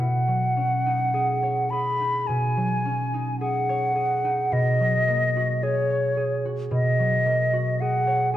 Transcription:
0.00 2.28 B2 soft
0.00 0.56 C#4 soft
0.00 1.72 F#5 medium
0.28 2.56 F#3 soft
0.57 2.84 C#4 soft
0.86 1.99 D#4 soft
1.14 1.71 G#4 soft
1.43 3.68 C#5 soft
1.70 3.40 G#4 soft
1.70 2.29 B5 medium
2.00 3.12 D#4 soft
2.27 4.51 B2 soft
2.27 3.40 G#5 medium
2.57 4.79 F#3 soft
2.85 6.75 C#4 soft
3.14 4.23 D#4 soft
3.40 3.94 G#4 soft
3.40 4.54 F#5 medium
3.69 5.89 C#5 soft
3.95 5.62 G#4 soft
4.24 8.14 D#4 soft
4.52 6.70 B2 soft
4.52 5.65 D#5 medium
4.80 6.98 F#3 soft
5.08 7.24 A#3 soft
5.37 6.44 F#4 soft
5.63 6.16 G#4 soft
5.63 6.46 C#5 medium
5.90 8.06 C#5 soft
6.17 7.80 G#4 soft
6.45 7.52 F#4 soft
6.71 8.36 B2 soft
6.71 7.82 D#5 medium
6.99 8.36 F#3 soft
7.25 8.36 A#3 soft
7.53 8.36 F#4 soft
7.80 8.33 G#4 soft
7.80 8.33 F#5 medium
8.07 8.36 C#5 soft

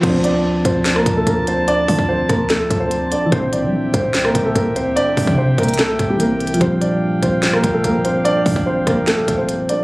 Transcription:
0.00 0.63 D2 loud
0.00 3.25 F3 medium
0.00 3.28 C4 medium
0.00 6.57 C4 medium
0.00 3.29 F4 medium
0.00 0.23 C5 medium
0.00 3.29 D5 medium
0.00 3.29 A5 medium
0.00 kick loud
0.00 closed hi-hat medium
0.00 crash loud
0.04 0.23 C4 medium
0.09 3.31 D4 medium
0.24 0.63 D4 medium
0.24 0.63 D5 medium
0.24 closed hi-hat medium
0.65 1.04 D2 loud
0.65 0.95 C4 medium
0.65 0.94 C5 medium
0.65 kick loud
0.65 closed hi-hat medium
0.86 snare loud
0.86 closed hi-hat medium
0.96 1.16 A#3 medium
0.96 1.15 A#4 medium
0.96 cross-stick loud
1.06 1.26 D2 loud
1.06 kick loud
1.06 closed hi-hat medium
1.17 1.27 A3 medium
1.17 1.26 A4 medium
1.27 1.86 D2 loud
1.27 1.46 A#3 medium
1.27 1.46 A#4 medium
1.27 kick loud
1.27 closed hi-hat medium
1.47 1.67 C4 medium
1.47 1.67 C5 medium
1.47 closed hi-hat medium
1.68 2.07 D4 medium
1.68 2.06 D5 loud
1.68 closed hi-hat medium
1.88 1.98 D3 loud
1.88 kick loud
1.88 open hi-hat medium
1.99 2.21 D2 loud
1.99 kick loud
2.09 2.29 C4 medium
2.09 2.28 C5 medium
2.19 2.29 E2 loud
2.29 2.69 D2 loud
2.29 2.49 A#3 medium
2.29 2.49 A#4 medium
2.29 kick loud
2.29 cross-stick medium
2.29 closed hi-hat medium
2.50 2.79 A3 medium
2.50 2.79 A4 medium
2.50 snare loud
2.50 closed hi-hat medium
2.71 3.10 D2 loud
2.71 kick loud
2.71 closed hi-hat medium
2.80 3.10 C4 medium
2.80 3.09 C5 medium
2.91 closed hi-hat medium
3.12 3.32 D4 medium
3.12 3.31 D5 medium
3.12 closed hi-hat medium
3.26 6.13 E3 medium
3.32 3.64 C2 loud
3.32 6.16 A#2 medium
3.32 3.52 C4 medium
3.32 9.83 G4 medium
3.32 3.51 C5 loud
3.32 6.58 E5 medium
3.32 9.83 G5 medium
3.32 kick loud
3.32 closed hi-hat medium
3.38 6.19 C4 medium
3.53 3.92 D4 medium
3.53 3.91 D5 medium
3.53 closed hi-hat medium
3.63 3.73 G3 loud
3.94 4.33 C2 loud
3.94 4.23 C4 medium
3.94 4.23 C5 medium
3.94 kick loud
3.94 closed hi-hat medium
4.14 snare loud
4.14 closed hi-hat medium
4.25 4.44 A#3 medium
4.25 4.44 A#4 medium
4.25 cross-stick loud
4.35 4.55 C2 loud
4.35 kick loud
4.35 closed hi-hat loud
4.45 4.55 A3 medium
4.45 4.55 A4 medium
4.55 4.78 C2 loud
4.55 4.75 A#3 medium
4.55 4.75 A#4 medium
4.55 kick medium
4.55 closed hi-hat medium
4.76 4.96 D2 loud
4.76 4.96 C4 medium
4.76 4.95 C5 medium
4.76 closed hi-hat medium
4.96 5.35 D4 medium
4.96 5.35 D5 loud
4.96 closed hi-hat medium
5.17 5.27 C2 loud
5.17 kick loud
5.17 open hi-hat medium
5.27 5.57 C3 loud
5.27 kick loud
5.38 5.57 C4 medium
5.38 5.57 C5 medium
5.58 5.98 C2 loud
5.58 5.78 A#3 medium
5.58 5.77 A#4 medium
5.58 kick loud
5.58 closed hi-hat medium
5.63 closed hi-hat medium
5.68 closed hi-hat medium
5.74 closed hi-hat medium
5.79 6.08 A3 medium
5.79 6.08 A4 medium
5.79 snare loud
5.79 closed hi-hat medium
5.99 6.58 C2 loud
5.99 kick loud
5.99 closed hi-hat medium
6.09 6.19 G3 medium
6.09 6.19 G4 medium
6.17 6.59 E3 soft
6.17 6.61 A#3 soft
6.17 6.39 A#4 medium
6.17 closed hi-hat medium
6.21 6.40 A#3 medium
6.21 6.62 C4 soft
6.40 closed hi-hat soft
6.47 closed hi-hat medium
6.54 9.82 F3 medium
6.54 closed hi-hat medium
6.60 7.20 G1 loud
6.60 9.83 G3 medium
6.60 6.81 C4 medium
6.60 9.83 D4 medium
6.60 6.80 C5 medium
6.60 9.83 F5 medium
6.60 kick loud
6.60 closed hi-hat medium
6.66 9.83 A#2 medium
6.81 7.20 D4 medium
6.81 7.20 D5 medium
6.81 closed hi-hat medium
7.23 7.62 G1 loud
7.23 7.52 C4 medium
7.23 7.52 C5 medium
7.23 kick loud
7.23 closed hi-hat medium
7.43 snare loud
7.43 closed hi-hat medium
7.53 7.73 A#3 medium
7.53 7.73 A#4 medium
7.53 cross-stick loud
7.64 7.83 G1 loud
7.64 kick loud
7.64 closed hi-hat loud
7.74 7.84 A3 medium
7.74 7.83 A4 medium
7.84 8.43 G1 loud
7.84 8.04 A#3 medium
7.84 8.03 A#4 medium
7.84 kick medium
7.84 closed hi-hat medium
8.05 8.24 C4 medium
8.05 8.24 C5 medium
8.05 closed hi-hat medium
8.25 8.64 D4 medium
8.25 8.64 D5 loud
8.25 closed hi-hat medium
8.46 8.55 G2 loud
8.46 kick medium
8.46 open hi-hat medium
8.56 8.78 G1 loud
8.56 kick loud
8.66 8.86 C4 medium
8.66 8.86 C5 medium
8.77 8.86 A1 loud
8.87 9.26 G1 loud
8.87 9.06 A#3 medium
8.87 9.06 A#4 medium
8.87 kick loud
8.87 cross-stick medium
8.87 closed hi-hat medium
9.07 9.37 A3 medium
9.07 9.37 A4 medium
9.07 snare loud
9.07 closed hi-hat medium
9.28 9.68 G1 loud
9.28 kick loud
9.28 closed hi-hat medium
9.38 9.68 C4 medium
9.38 9.67 C5 medium
9.49 closed hi-hat medium
9.69 9.83 D4 medium
9.69 9.83 D5 medium
9.69 closed hi-hat medium

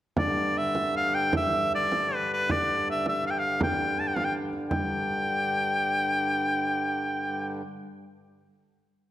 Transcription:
0.17 4.71 G2 medium
0.17 4.71 D3 medium
0.17 0.59 D5 medium
0.17 frame drum medium
0.35 frame drum soft
0.58 0.96 E5 medium
0.75 frame drum medium
0.94 1.16 F5 medium
0.94 frame drum soft
1.15 1.34 G5 medium
1.33 1.71 E5 medium
1.33 frame drum medium
1.54 frame drum soft
1.75 2.16 D5 medium
1.92 frame drum medium
2.11 2.32 B4 medium
2.11 frame drum soft
2.33 2.53 B4 medium
2.50 2.88 D5 medium
2.50 frame drum medium
2.68 frame drum soft
2.91 3.06 E5 medium
3.06 3.25 E5 medium
3.06 frame drum medium
3.24 3.32 F5 medium
3.24 frame drum soft
3.31 3.41 G5 medium
3.39 3.62 F5 medium
3.61 4.01 G5 medium
3.61 frame drum medium
3.79 frame drum soft
3.98 4.09 A5 medium
3.98 frame drum soft
4.07 4.18 G5 medium
4.17 4.26 F5 medium
4.17 frame drum medium
4.25 4.34 G5 medium
4.53 frame drum soft
4.69 7.62 G2 medium
4.69 7.62 D3 medium
4.69 7.57 G5 medium
4.69 frame drum medium

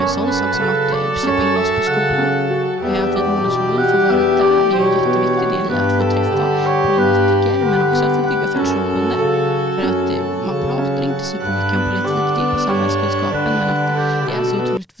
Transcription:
0.00 0.60 F#2 medium
0.00 2.80 F#3 soft
0.00 0.49 C#4 medium
0.00 2.78 A4 loud
0.00 2.79 A4 medium
0.00 0.11 C#5 medium
0.28 0.94 B4 medium
0.58 1.12 C#3 medium
0.58 1.13 A4 medium
0.93 1.29 D5 medium
1.22 1.76 F#2 medium
1.22 1.50 C#4 medium
1.27 1.58 C#5 medium
1.54 2.08 A4 medium
1.54 1.89 E5 medium
1.87 2.67 C#3 medium
1.87 2.55 F#5 medium
2.18 2.45 C#4 medium
2.50 2.77 F#4 medium
2.81 3.47 E2 medium
2.81 3.36 B3 medium
2.81 8.53 D4 medium
2.81 5.64 G4 loud
2.81 5.67 G4 medium
2.81 3.17 E5 medium
2.85 5.68 E3 medium
3.16 3.80 D5 medium
3.45 3.99 B2 medium
3.45 3.99 G4 medium
3.78 4.12 F#5 medium
4.09 4.63 E2 medium
4.09 4.36 B3 medium
4.09 4.43 E5 medium
4.41 4.95 G4 medium
4.41 4.73 D5 medium
4.73 5.54 B2 medium
4.73 5.65 C#5 medium
5.05 5.32 B3 medium
5.37 5.64 F#5 medium
5.68 6.35 G2 medium
5.68 8.52 G3 medium
5.68 6.22 B3 medium
5.68 8.55 G4 loud
5.68 6.02 B4 medium
5.68 8.53 B4 medium
6.00 6.68 A4 medium
6.32 6.87 D3 medium
6.32 6.86 G4 medium
6.66 7.00 C#5 medium
6.96 7.51 G2 medium
6.96 7.23 B3 medium
6.96 7.34 B4 medium
7.28 7.81 G4 medium
7.59 8.40 D3 medium
7.59 8.20 B4 medium
7.91 8.18 B3 medium
8.24 8.60 B4 medium
8.24 8.50 F#5 medium
8.53 9.21 F#2 medium
8.53 9.09 C#4 medium
8.53 11.09 F#4 medium
8.58 11.40 F#3 soft
8.58 11.40 C#4 medium
8.58 11.38 A4 medium
8.58 10.79 A4 medium
9.19 9.73 C#3 medium
9.19 9.72 A4 medium
9.82 10.36 F#2 medium
9.82 10.09 C#4 medium
10.14 10.67 A4 medium
10.46 11.27 C#3 medium
10.78 11.04 C#4 medium
11.09 11.36 F#4 medium
11.39 11.95 G2 medium
11.39 14.23 G3 medium
11.39 14.26 D4 medium
11.39 14.24 A4 soft
11.39 14.24 B4 medium
11.39 12.06 B4 medium
11.39 14.24 F#5 soft
11.73 11.99 B3 medium
12.04 12.59 D3 medium
12.04 12.31 G4 medium
12.04 12.70 D5 medium
12.36 12.63 B3 medium
12.68 13.23 G2 medium
12.68 13.22 G4 medium
12.68 13.32 C#5 medium
13.31 14.28 D3 medium
13.31 13.85 D4 medium
13.31 13.92 B4 medium
13.95 14.30 G4 medium
13.95 14.22 A4 medium
14.24 14.77 B2 medium
14.24 14.77 A3 soft
14.24 14.77 B3 soft
14.24 14.77 D4 medium
14.24 14.77 F#4 medium
14.24 14.77 A4 medium
14.58 14.77 B3 medium

